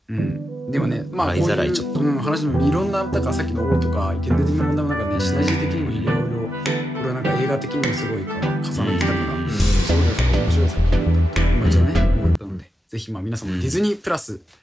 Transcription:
0.18 0.55 D3 medium
0.18 2.52 D3 medium
0.18 0.55 E3 medium
0.18 2.52 G3 medium
0.18 0.55 G3 medium
0.18 2.52 B3 medium
0.18 0.55 B3 medium
0.18 0.44 D4 medium
0.18 4.56 E4 medium
0.18 0.44 D5 medium
0.48 1.04 B3 medium
0.48 1.03 B4 medium
0.77 1.14 D3 medium
0.77 1.14 E3 medium
0.77 1.14 G3 medium
0.77 1.14 B3 medium
1.36 1.73 D3 medium
1.36 1.73 E3 medium
1.36 1.73 G3 medium
1.36 1.73 B3 medium
1.36 1.49 D4 medium
1.36 1.49 D5 medium
1.81 1.94 B3 medium
1.81 1.93 B4 medium
1.95 2.32 D3 medium
1.95 2.32 E3 medium
1.95 2.32 G3 medium
1.95 2.08 A3 medium
1.95 2.32 B3 medium
1.95 2.08 A4 medium
2.25 2.38 A3 medium
2.25 2.37 A4 medium
2.54 2.90 E2 medium
2.54 4.58 E2 medium
2.54 4.58 C3 medium
2.54 2.90 C3 medium
2.54 2.90 E3 medium
2.54 4.58 G3 medium
2.54 2.91 G3 medium
2.54 2.80 G3 medium
2.54 9.56 B3 medium
2.54 2.91 B3 medium
2.54 2.79 G4 loud
2.98 3.11 B3 medium
2.98 3.11 B4 medium
3.12 3.49 E2 medium
3.12 3.49 C3 medium
3.12 3.49 E3 medium
3.12 3.49 G3 medium
3.12 3.49 B3 medium
3.27 3.41 G3 soft
3.27 3.40 G4 medium
3.57 3.99 B3 medium
3.57 3.98 B4 medium
3.71 4.08 E2 medium
3.71 4.08 C3 medium
3.71 4.08 E3 medium
3.71 4.08 G3 medium
3.71 4.08 B3 loud
4.30 4.60 E2 loud
4.30 4.60 C3 medium
4.30 4.58 E3 medium
4.30 4.59 G3 medium
4.30 4.60 A3 loud
4.59 5.30 D3 medium
4.59 7.22 D3 medium
4.59 5.30 E3 medium
4.59 5.30 G3 medium
4.59 9.56 G3 medium
4.59 4.73 A3 medium
4.59 5.31 B3 medium
4.59 9.56 E4 medium
4.59 4.73 A4 medium
4.89 5.15 D4 medium
4.89 5.15 D5 medium
5.19 5.74 B3 medium
5.19 5.74 B4 medium
5.48 5.84 D3 medium
5.48 5.85 E3 medium
5.48 5.85 G3 medium
5.48 5.85 B3 medium
5.48 finger snap loud
6.07 6.43 D3 medium
6.07 6.43 E3 medium
6.07 6.43 G3 medium
6.07 6.44 B3 medium
6.07 6.20 D4 medium
6.07 6.20 D5 medium
6.51 6.64 B3 medium
6.51 6.64 B4 medium
6.66 7.02 D3 medium
6.66 7.02 E3 medium
6.66 7.02 G3 medium
6.66 6.79 A3 medium
6.66 7.02 B3 medium
6.66 6.78 A4 medium
6.66 finger snap loud
6.95 7.08 A3 medium
6.95 7.08 A4 medium
7.24 7.61 D3 medium
7.24 9.58 D3 medium
7.24 7.61 E3 medium
7.24 7.61 G3 medium
7.24 7.50 G3 medium
7.24 7.61 B3 medium
7.24 7.50 G4 loud
7.69 7.82 B3 medium
7.69 7.81 B4 medium
7.83 8.20 D3 medium
7.83 8.20 E3 medium
7.83 8.20 G3 medium
7.83 8.20 B3 medium
7.83 finger snap loud
7.98 8.11 G3 medium
7.98 8.11 G4 medium
8.27 8.41 A3 medium
8.27 8.40 A4 medium
8.42 8.79 D3 medium
8.42 8.79 E3 medium
8.42 8.79 G3 medium
8.42 8.55 G3 medium
8.42 8.79 B3 medium
8.42 8.55 G4 medium
8.86 8.99 A3 medium
8.86 8.99 A4 medium
9.01 9.37 D3 medium
9.01 9.37 E3 medium
9.01 9.38 G3 medium
9.01 9.43 G3 medium
9.01 9.38 D4 medium
9.01 9.43 G4 medium
9.01 finger snap loud
9.60 9.79 E1 loud
9.60 11.93 D4 medium
9.60 11.93 G4 medium
9.60 12.35 B4 medium
9.60 11.93 E5 medium
9.60 crash medium
9.60 downlifter medium
9.89 10.08 E2 loud
9.89 10.17 E3 loud
9.89 10.17 G3 medium
9.89 10.17 B3 medium
9.89 10.17 D4 loud
10.19 10.38 B1 loud
10.19 finger snap loud
10.33 10.70 E3 loud
10.33 10.70 G3 medium
10.33 10.70 B3 medium
10.33 10.70 D4 loud
10.48 10.67 E2 loud
10.77 10.97 E1 loud
10.92 11.19 E3 medium
10.92 11.20 G3 medium
10.92 11.20 B3 medium
10.92 11.20 D4 medium
11.07 11.26 E2 medium
11.36 11.55 E1 loud
11.36 11.73 E3 medium
11.36 11.73 G3 medium
11.36 11.73 B3 medium
11.36 11.73 D4 loud
11.36 finger snap loud
11.66 11.85 E2 loud
11.95 12.14 E1 loud
11.95 12.22 G3 medium
11.95 12.23 B3 medium
11.95 12.23 C4 medium
11.95 12.35 E4 medium
11.95 12.23 E4 loud
11.95 12.35 E5 medium
11.95 12.35 G5 medium
12.24 12.35 E2 loud

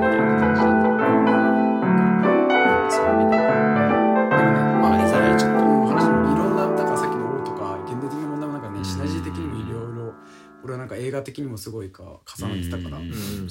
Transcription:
0.00 0.41 B4 medium
0.00 0.41 C5 medium
0.05 0.58 E4 medium
0.05 0.83 A4 medium
0.18 0.53 D2 medium
0.42 0.57 B4 medium
0.59 0.87 A3 medium
0.59 0.87 B3 soft
0.59 0.87 E4 soft
0.59 0.87 G4 medium
0.59 0.83 B4 medium
0.84 1.00 B4 medium
0.99 1.36 A1 medium
0.99 1.36 A2 medium
0.99 1.26 A4 medium
1.03 1.41 C4 medium
1.03 1.30 E4 medium
1.27 2.27 B4 medium
1.32 2.22 E4 medium
1.32 1.42 G4 medium
1.42 1.70 A3 medium
1.42 1.70 C4 soft
1.42 1.70 G4 soft
1.82 2.18 D2 medium
1.82 2.18 F#3 medium
2.23 2.52 B3 soft
2.23 2.52 C4 medium
2.23 2.52 D4 soft
2.23 2.52 E4 medium
2.23 2.52 F#4 medium
2.23 2.51 D5 medium
2.50 2.88 F#5 medium
2.55 2.96 A4 medium
2.55 2.96 B4 medium
2.65 3.01 G2 medium
2.65 3.01 B3 medium
2.92 3.30 E5 medium
2.97 3.36 A4 medium
2.97 3.37 B4 medium
3.06 3.34 A3 medium
3.06 3.34 B3 soft
3.06 3.34 E4 soft
3.06 3.35 G4 medium
3.32 3.75 E5 medium
3.37 4.13 A4 medium
3.37 4.14 B4 medium
3.48 3.84 D2 medium
3.76 3.81 D5 medium
3.89 4.17 A3 medium
3.89 4.17 B3 soft
3.89 4.17 E4 soft
3.89 4.17 G4 medium
3.89 4.13 D5 medium
4.16 4.21 C5 medium
4.31 4.66 D2 medium
4.31 4.66 D3 medium
4.31 5.00 C5 medium
4.35 4.72 E4 medium
4.35 5.11 A4 medium
4.73 5.00 A3 soft
4.73 5.00 B3 soft
4.73 5.00 E4 soft
4.73 5.00 G4 medium
4.99 5.12 D5 medium
5.13 5.48 D2 medium
5.13 5.52 C5 medium
5.17 5.52 E4 soft
5.17 5.93 A4 medium
5.54 5.81 A3 medium
5.54 5.82 B3 soft
5.54 5.81 E4 soft
5.54 5.82 G4 medium
5.89 10.57 G2 medium
5.94 10.61 E3 medium
5.94 10.65 A3 medium
5.94 10.61 B4 medium
6.02 10.69 B3 medium
6.38 10.71 D4 soft
6.45 10.74 F#4 soft
6.54 10.79 A4 soft
6.62 10.83 D5 soft
6.72 10.88 F#5 soft
6.83 10.93 A5 soft
6.95 10.99 D6 soft

